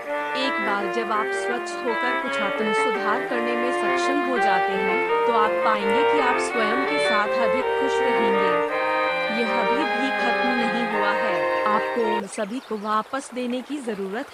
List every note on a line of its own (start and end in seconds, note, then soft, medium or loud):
0.06 0.59 D3 medium
0.06 0.40 D4 medium
0.42 0.78 E4 medium
0.60 0.77 C3 medium
0.78 0.95 A#2 medium
0.78 1.14 F4 medium
0.95 1.15 A2 medium
1.14 1.31 C3 medium
1.14 1.53 G4 medium
1.31 1.52 A#2 medium
1.50 1.68 A2 medium
1.50 1.89 F4 medium
1.69 1.86 G2 medium
1.87 1.94 A#2 medium
1.87 2.23 E4 medium
2.05 2.22 C3 medium
2.23 2.43 C#3 medium
2.23 2.57 C#4 medium
2.41 2.59 D3 medium
2.58 2.67 E3 medium
2.58 2.96 A4 medium
2.77 2.84 C#3 medium
2.94 3.14 D3 medium
2.94 3.29 G4 medium
3.13 3.29 E3 medium
3.30 3.82 D3 medium
3.30 4.38 F4 loud
3.84 4.00 C3 medium
4.02 4.09 A#2 medium
4.19 4.36 A2 medium
4.36 4.71 A#2 medium
4.36 4.90 G4 medium
4.36 4.69 G4 medium
4.73 5.10 F2 medium
4.73 5.10 A4 medium
4.88 5.07 F4 medium
5.08 5.46 G2 medium
5.08 5.24 D#4 medium
5.08 5.45 A#4 medium
5.25 5.45 D4 medium
5.43 5.80 A2 medium
5.43 5.61 F4 medium
5.43 5.79 C5 medium
5.62 5.69 D#4 medium
5.79 6.18 A#2 medium
5.79 5.99 D4 medium
5.79 6.19 A#4 medium
5.98 6.15 C4 medium
6.15 6.51 C3 medium
6.15 6.35 D#4 medium
6.15 6.52 A4 medium
6.34 6.52 F4 medium
6.50 6.89 D3 medium
6.50 6.69 F#4 medium
6.50 6.87 F#4 medium
6.70 6.89 G4 medium
6.87 7.23 F#2 medium
6.87 7.06 A4 medium
6.87 7.23 D5 medium
7.05 7.23 F#4 medium
7.24 7.59 A2 medium
7.24 7.32 G4 medium
7.24 7.63 C5 medium
7.42 7.61 A4 medium
7.60 7.96 A#2 medium
7.60 8.17 G4 medium
7.60 8.70 A#4 medium
7.97 8.34 C3 medium
8.15 8.32 F4 medium
8.32 8.68 D3 medium
8.32 8.53 D#4 medium
8.51 8.69 D4 medium
8.69 9.09 D#3 medium
8.69 9.09 D#4 medium
8.69 9.28 C5 medium
8.69 9.76 G5 medium
9.07 9.43 F3 medium
9.07 9.44 D4 medium
9.26 9.47 D5 medium
9.44 9.82 G3 medium
9.44 9.83 D#4 medium
9.44 9.63 C5 medium
9.64 9.81 A#4 medium
9.81 10.20 G#3 medium
9.81 10.92 C4 medium
9.81 10.95 G#4 medium
9.81 10.90 G#5 medium
10.18 10.55 G3 medium
10.56 10.94 F3 medium
10.92 12.01 D#3 medium
10.92 11.29 D#4 medium
10.92 12.05 C5 medium
10.92 12.00 A#5 medium
11.28 11.63 F4 medium
11.63 12.00 G4 medium
12.00 12.20 A#2 soft
12.00 12.20 F4 medium
12.00 12.20 A#4 medium
12.00 12.20 A#5 medium